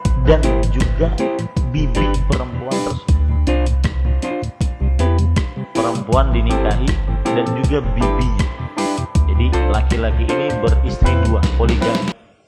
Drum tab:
HH |x-----x--x--x-----x--x--x-----x--x--x-----o--x--|x-----x--x--x-----x--x--x-----x--x--x-----o--x--|x-----x--x--x-----x--x--x-----x--x--x-----o--x--|x-----x--x--x-----x--x--x-----x--x--x-----o--x--|
SD |------------r-----------------------r-----------|------------r-----------------------r-----------|------------r-----------------------r-----------|------------r-----------------------o---o-o-o-o-|
BD |o-----------o-----------o-----------o-----------|o-----------o-----------o-----------o-----------|o-----------o-----------o-----------o-----------|o-----------o-----------o-----------o-----------|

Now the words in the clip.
dan juga bibi perempuan tersebut. Perempuan dinikahi dan juga bibinya. Jadi laki-laki ini beristri dua, poligami.